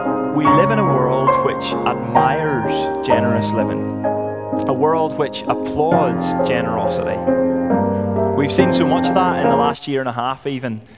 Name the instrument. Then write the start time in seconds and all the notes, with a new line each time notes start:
upright piano
Already playing: C2 C4 D#4 G#4 D#5 F5 G#5 C6 D#6 F6 G#6
0.05 C4 D#4 G#4
0.45 C#2 C#5 A#5 C#6
0.87 A#3 F4 G#4
1.27 C5 C6
1.71 A#3 F4 G#4
2.15 D#2 A#4 G5 A#5
2.63 C#4 D#4 G4
3.10 G#2 A#4 D#5 A#5
3.59 C4 D#4 G#4
4.04 G#4 D#5 G#5
4.52 C4 D#4 G#4
5.46 C4 D#4 G#4
5.91 F1 F2 F4
6.39 G#4 C5
6.84 G#4 C5
7.27 C4 G#4 C5
7.70 G2 A#3
8.16 G4 A#4 E5
8.58 F1 F2 C4
9.03 G#4 F5
9.44 A#3 G#4 F5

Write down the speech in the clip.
we live in a world which admires generous living, a world which applauds generosity. We've seen so much of that in the last year and a half, even